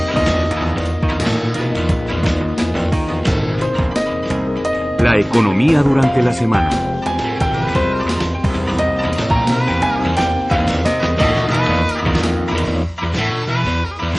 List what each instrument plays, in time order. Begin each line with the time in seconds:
Already playing: string machine C3 A#3 D#4, tine electric piano C4 D#4 G4 A#4 C5 D#5, grand piano D#5
0.00 clean electric guitar G3 A#3 D#4 G4
0.16 slap bass D#2, string machine D#3 F4, tine electric piano A#3 D#4 F4 A#4, clean electric guitar A#3 D#4 F4 A#4, grand piano D#5, kick, open hi-hat, tambourine
0.33 slap bass D2, muted clean electric guitar stroke
0.51 slap bass D#2, clean electric guitar A#3 D#4 F4 A#4, closed hi-hat
0.85 muted clean electric guitar stroke, closed hi-hat, tambourine
1.03 slap bass D#3, clean electric guitar A#3 D#4 F4 A#4, kick
1.19 slap bass A#2, tine electric piano A#3 D#4 F4 A#4 D#5, snare, closed hi-hat, tambourine
1.37 muted clean electric guitar stroke
1.54 clean electric guitar A#3 D#4 F4 A#4, closed hi-hat, tambourine
1.71 tine electric piano A#3 D#4 F4 A#4 D#5, muted clean electric guitar stroke
1.89 slap bass A#1, muted clean electric guitar stroke, kick, closed hi-hat, tambourine
2.06 muted clean electric guitar stroke
2.23 tine electric piano A#3 D#4 F4 A#4 D#5, clean electric guitar A#3 D#4 F4 A#4, kick, closed hi-hat, tambourine
2.40 slap bass D#2, muted clean electric guitar stroke
2.57 tine electric piano C5 G#5, muted slap bass stroke, muted clean electric guitar stroke, snare, closed hi-hat, tambourine
2.75 slap bass F2, tine electric piano A#4 G5, muted clean electric guitar stroke
2.92 slap bass D#3, clean electric guitar A#3 D#4 F4 A#4, tine electric piano G#4 F5, kick, open hi-hat, tambourine
3.09 tine electric piano G4 D#5, muted clean electric guitar stroke
3.26 slap bass G#1, string machine C3 G#4, clean electric guitar D#3 A#3 C4 G#4, tine electric piano C4 D#4 G#4 A#4 C5, kick, closed hi-hat, tambourine
3.61 grand piano C5, muted clean electric guitar stroke, closed hi-hat, tambourine
3.78 slap bass A#1, clean electric guitar D#3 A#3 C4 G#4, kick
3.95 tine electric piano C4 D#4 G#4 A#4 C5, grand piano D#5, snare, closed hi-hat, tambourine
4.13 muted clean electric guitar stroke
4.30 slap bass C2, clean electric guitar D#3 A#3 C4 G#4, closed hi-hat, tambourine
4.47 tine electric piano C4 D#4 G#4 A#4 D#5, muted clean electric guitar stroke
4.64 grand piano D#5, muted clean electric guitar stroke, closed hi-hat, tambourine
4.82 muted clean electric guitar stroke
4.98 slap bass G#1, clean electric guitar D#3 A#3 C4 G#4, tine electric piano C4 D#4 G#4 A#4 C5, kick, closed hi-hat, tambourine
5.16 muted clean electric guitar stroke
5.33 slap bass G#2, muted clean electric guitar stroke, snare, closed hi-hat, tambourine
5.51 clean electric guitar D#3 A#3 C4 G#4
5.67 slap bass G#1, clean electric guitar D#3 A#3 C4 G#4, tine electric piano C4 D#4 G#4 A#4 C5, open hi-hat, tambourine
5.85 slap bass E1, muted clean electric guitar stroke
6.02 slap bass F1, string machine F3 G#3 F4, clean electric guitar F3 G#3 C4 G4, tine electric piano G#3 C4 F4 G4 C5, grand piano F5, closed hi-hat
6.37 muted clean electric guitar stroke, closed hi-hat, tambourine
6.54 slap bass F2, clean electric guitar F3 G#3 C4 G4, grand piano G5, kick
6.71 slap bass F1, tine electric piano C4 F4 G4 G#4 C5, snare, closed hi-hat, tambourine
6.89 muted clean electric guitar stroke
7.06 clean electric guitar F3 G#3 C4 G4, grand piano G#5, closed hi-hat, tambourine
7.22 tine electric piano C4 F4 G4 G#4 A#4, muted clean electric guitar stroke
7.40 slap bass G#1, grand piano G5, muted clean electric guitar stroke, kick, closed hi-hat, tambourine
7.58 muted clean electric guitar stroke
7.74 slap bass C2, clean electric guitar F3 G#3 C4 G4, tine electric piano C4 F4 G4 G#4 D#5, grand piano C5, kick, closed hi-hat, tambourine
7.92 muted clean electric guitar stroke
8.09 muted clean electric guitar stroke, snare, closed hi-hat, tambourine
8.27 muted clean electric guitar stroke
8.43 slap bass C2, string machine C3 A#3 D#4, clean electric guitar G3 A#3 D#4 G4, tine electric piano C4 D#4 G4 A#4 C5, kick, open hi-hat, tambourine
8.61 muted clean electric guitar stroke
8.78 clean electric guitar G3 A#3 D#4 G4, grand piano D#5, closed hi-hat, tambourine
9.13 muted clean electric guitar stroke, closed hi-hat, tambourine
9.30 slap bass A#1, clean electric guitar G3 A#3 D#4 G4, grand piano A#5, kick
9.47 tine electric piano C4 D#4 G4 A#4 C5, snare, closed hi-hat, tambourine
9.65 muted clean electric guitar stroke
9.82 slap bass C2, clean electric guitar G3 A#3 D#4 G4, grand piano G#5, closed hi-hat, tambourine
9.99 tine electric piano C4 D#4 G4 A#4 C5, muted clean electric guitar stroke
10.16 grand piano G5, muted clean electric guitar stroke, closed hi-hat, tambourine
10.33 muted clean electric guitar stroke
10.51 slap bass D#2, clean electric guitar G3 A#3 D#4 G4, tine electric piano C4 D#4 G4 A#4 C5, grand piano F5, kick, closed hi-hat, tambourine
10.85 slap bass C3, grand piano D#5, muted clean electric guitar stroke, snare, closed hi-hat, tambourine
11.03 clean electric guitar G3 A#3 D#4 G4
11.20 slap bass D#2, clean electric guitar D#3 A#3 D#4 F4, string machine D#3 F4, tine electric piano A#3 D#4 F4 A#4, grand piano D#5, kick, open hi-hat, tambourine
11.37 slap bass D2, muted clean electric guitar stroke
11.54 slap bass D#2, clean electric guitar D#3 A#3 D#4 F4, closed hi-hat, tambourine
11.89 muted clean electric guitar stroke, closed hi-hat, tambourine
12.06 slap bass D#3, clean electric guitar D#3 A#3 D#4 F4, kick
12.23 slap bass F2, tine electric piano A#3 D#4 F4 A#4 D#5, snare, closed hi-hat, tambourine
12.40 muted clean electric guitar stroke
12.57 clean electric guitar D#3 A#3 D#4 F4, closed hi-hat, tambourine
12.74 tine electric piano A#3 D#4 F4 A#4 C#5, muted clean electric guitar stroke